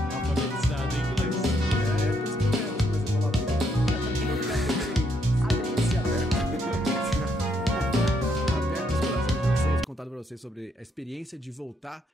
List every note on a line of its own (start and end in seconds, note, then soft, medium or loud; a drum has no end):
0.00 3.85 B2 medium
0.00 1.70 C#3 medium
0.00 0.63 G3 medium
0.00 1.70 G3 medium
0.00 0.63 B3 medium
0.00 0.63 C#4 medium
0.00 1.70 D#4 medium
0.00 0.64 G4 medium
0.00 0.63 F#5 medium
0.08 0.19 G3 medium
0.08 0.20 F#4 medium
0.08 0.20 C#5 medium
0.08 closed hi-hat medium
0.23 0.32 D#2 medium
0.23 snare soft
0.23 closed hi-hat soft
0.36 0.47 B3 medium
0.36 0.47 G4 medium
0.36 0.47 D#5 medium
0.36 snare medium
0.36 tambourine medium
0.50 0.61 G3 medium
0.50 0.61 F#4 medium
0.50 0.61 B4 medium
0.50 closed hi-hat soft
0.63 0.90 C#2 medium
0.63 kick medium
0.63 closed hi-hat medium
0.77 0.88 C#3 medium
0.77 0.88 B3 medium
0.77 0.88 G4 medium
0.77 closed hi-hat soft
0.90 1.09 B1 medium
0.90 1.12 C#3 medium
0.90 1.12 B3 medium
0.90 1.12 F#4 loud
0.90 closed hi-hat medium
1.04 closed hi-hat soft
1.17 1.24 F#3 medium
1.17 1.58 B3 medium
1.17 1.58 C#4 medium
1.17 1.58 F#4 medium
1.17 kick medium
1.17 closed hi-hat medium
1.24 1.61 G3 medium
1.31 snare soft
1.31 closed hi-hat medium
1.44 1.63 D#2 medium
1.44 snare loud
1.44 tambourine loud
1.58 1.80 D#3 medium
1.58 1.80 B3 loud
1.58 1.80 F#4 loud
1.58 closed hi-hat soft
1.71 2.09 G#1 medium
1.71 6.28 D#3 medium
1.71 3.85 G#3 medium
1.71 2.58 A#3 medium
1.71 2.58 B3 medium
1.71 2.58 D#4 medium
1.71 6.27 F#4 medium
1.71 2.59 F#4 loud
1.71 kick loud
1.71 open hi-hat medium
1.85 snare soft
1.85 closed hi-hat medium
1.98 closed hi-hat medium
2.12 closed hi-hat soft
2.26 closed hi-hat medium
2.40 2.49 G#1 medium
2.40 snare soft
2.40 closed hi-hat soft
2.52 snare loud
2.52 tambourine medium
2.66 closed hi-hat soft
2.79 2.98 G#1 medium
2.79 kick medium
2.79 closed hi-hat medium
2.93 closed hi-hat soft
3.07 3.26 G#2 loud
3.07 closed hi-hat medium
3.21 closed hi-hat soft
3.34 3.47 F#4 medium
3.34 3.47 D#5 medium
3.34 kick medium
3.34 closed hi-hat medium
3.47 3.57 D#2 medium
3.47 3.61 F4 medium
3.47 3.60 C#5 medium
3.47 snare soft
3.47 closed hi-hat medium
3.60 3.74 D#4 medium
3.60 3.74 B4 medium
3.60 snare loud
3.60 tambourine loud
3.74 3.84 B1 medium
3.74 3.86 B3 medium
3.74 4.00 G#4 medium
3.74 closed hi-hat soft
3.87 4.02 C#2 medium
3.87 4.74 G#3 medium
3.87 4.74 B3 medium
3.87 6.30 B3 medium
3.87 6.29 C#4 medium
3.87 4.74 D#4 medium
3.87 4.75 F#4 loud
3.87 kick loud
3.87 crash medium
4.02 4.11 C2 medium
4.02 snare soft
4.02 closed hi-hat medium
4.14 4.33 C#2 loud
4.14 closed hi-hat medium
4.42 closed hi-hat medium
4.54 4.64 C#2 medium
4.54 closed hi-hat soft
4.69 snare loud
4.69 tambourine medium
4.82 closed hi-hat soft
4.96 5.15 C#2 medium
4.96 kick medium
4.96 closed hi-hat medium
5.10 closed hi-hat soft
5.23 5.42 B1 medium
5.23 closed hi-hat medium
5.37 closed hi-hat soft
5.49 5.90 G#3 medium
5.49 5.90 B3 medium
5.49 5.90 D#4 medium
5.49 5.91 F#4 medium
5.49 kick medium
5.49 closed hi-hat medium
5.64 snare soft
5.64 closed hi-hat medium
5.77 5.96 A#1 medium
5.77 snare loud
5.77 tambourine loud
5.91 kick medium
5.91 closed hi-hat soft
6.04 6.23 F1 medium
6.04 6.24 G#3 medium
6.04 6.25 B3 medium
6.04 6.25 D#4 medium
6.04 6.25 F#4 loud
6.04 open hi-hat medium
6.18 snare soft
6.18 closed hi-hat medium
6.30 6.50 F#1 medium
6.30 6.43 F3 loud
6.30 7.93 F#3 medium
6.30 7.12 G#3 medium
6.30 8.46 G#3 medium
6.30 7.12 A#3 medium
6.30 7.93 A#3 medium
6.30 7.12 C#4 medium
6.30 6.43 C#4 loud
6.30 7.12 F4 loud
6.30 7.93 F4 medium
6.30 6.43 G#4 loud
6.30 kick loud
6.30 closed hi-hat medium
6.46 closed hi-hat soft
6.59 6.71 F3 medium
6.59 6.70 C#4 medium
6.59 6.71 A#4 medium
6.59 6.85 A#4 medium
6.59 closed hi-hat medium
6.72 6.82 F#1 medium
6.72 closed hi-hat soft
6.85 7.08 C#3 medium
6.85 7.08 A#3 medium
6.85 7.08 F4 loud
6.85 7.43 C#5 medium
6.85 snare loud
6.85 tambourine medium
7.12 7.31 C#2 medium
7.12 kick medium
7.12 closed hi-hat medium
7.27 closed hi-hat soft
7.39 7.58 F#2 loud
7.39 7.50 F3 medium
7.39 7.50 C#4 medium
7.39 7.50 G#4 medium
7.39 7.71 A#4 medium
7.39 closed hi-hat medium
7.53 closed hi-hat soft
7.66 7.89 F3 loud
7.66 7.91 G#3 medium
7.66 7.94 A#3 medium
7.66 7.88 C#4 loud
7.66 7.94 C#4 medium
7.66 7.94 F4 medium
7.66 7.88 A#4 loud
7.66 7.81 C#5 medium
7.66 kick medium
7.66 closed hi-hat medium
7.80 7.90 C#2 medium
7.80 7.94 C#5 medium
7.80 closed hi-hat medium
7.92 8.03 A#1 loud
7.92 8.49 D3 medium
7.92 8.15 G3 loud
7.92 8.15 G#3 medium
7.92 8.16 C4 medium
7.92 8.48 C4 medium
7.92 8.16 D4 medium
7.92 8.15 F4 loud
7.92 8.16 G4 medium
7.92 8.49 G4 medium
7.92 8.15 A#4 loud
7.92 8.24 D5 medium
7.92 snare loud
7.92 tambourine loud
8.07 8.17 C2 medium
8.07 kick medium
8.07 closed hi-hat soft
8.20 8.31 C#2 medium
8.20 8.41 G#3 medium
8.20 8.41 C4 medium
8.20 8.41 D4 medium
8.20 8.41 G4 medium
8.20 8.52 C5 loud
8.20 open hi-hat medium
8.34 8.44 D2 medium
8.34 snare soft
8.34 closed hi-hat medium
8.47 8.67 D#2 loud
8.47 9.84 B2 medium
8.47 9.84 C#3 medium
8.47 9.28 G3 medium
8.47 8.59 G3 medium
8.47 9.84 G3 medium
8.47 9.28 B3 medium
8.47 9.28 C#4 medium
8.47 9.84 D#4 medium
8.47 8.59 F#4 loud
8.47 9.29 F#4 medium
8.47 8.59 B4 loud
8.47 8.79 C#5 loud
8.47 kick loud
8.47 closed hi-hat medium
8.62 closed hi-hat soft
8.75 8.86 G3 medium
8.75 8.87 F#4 medium
8.75 8.86 C#5 medium
8.75 8.90 D#5 medium
8.75 closed hi-hat medium
8.88 8.98 D#2 loud
8.88 9.22 C#5 medium
8.88 snare soft
8.88 closed hi-hat soft
9.01 9.13 B3 medium
9.01 9.13 G4 medium
9.01 9.13 D#5 medium
9.01 snare loud
9.01 tambourine medium
9.15 9.25 C#2 medium
9.15 9.27 G3 medium
9.15 9.27 F#4 medium
9.15 9.27 B4 medium
9.24 9.33 C5 medium
9.29 9.84 C#5 loud
9.29 kick medium
9.29 closed hi-hat medium
9.41 9.52 B1 medium
9.41 9.53 C#3 medium
9.41 9.53 B3 medium
9.41 9.53 G4 loud
9.41 closed hi-hat soft
9.55 9.75 D#2 medium
9.55 9.78 C#3 medium
9.55 9.78 B3 medium
9.55 9.78 F#4 loud
9.55 closed hi-hat medium